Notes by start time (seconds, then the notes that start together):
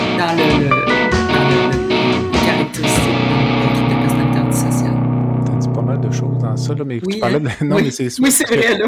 Already playing: A1 B2 F#3 A3 D#4 D5
0.28 snare, ride
0.38 B2 F#3 A3 D#4
0.50 B1, kick, ride
0.71 D5
0.87 B2 F#3 A3 D#4 B4, snare, ride
1.11 E2 F#4, kick, snare, ride
1.29 B2 F#3 A3 D#4
1.34 F#4
1.49 G#2 B2 F#3 A3 D#4, snare, ride
1.72 A2, kick, ride
1.90 B2 F#3 A3 D#4
2.12 F#2, snare, ride
2.33 E2 B2 F#3 A3 D#4, kick, snare, ride
2.74 B1, snare, ride
2.83 B2 F#3 A3 D#4
2.94 B1 B2 D#3 A3 C#4, kick, floor tom, ride bell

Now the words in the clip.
dans le, le dans le, le- les, les caractéristiques d'une- d'un trouble de personnalité antisociale. Tu as dit pas mal de choses dans ça, là, mais Oui, tu parlais hein? de... Non, Oui. mais c'est Oui, vrai, là.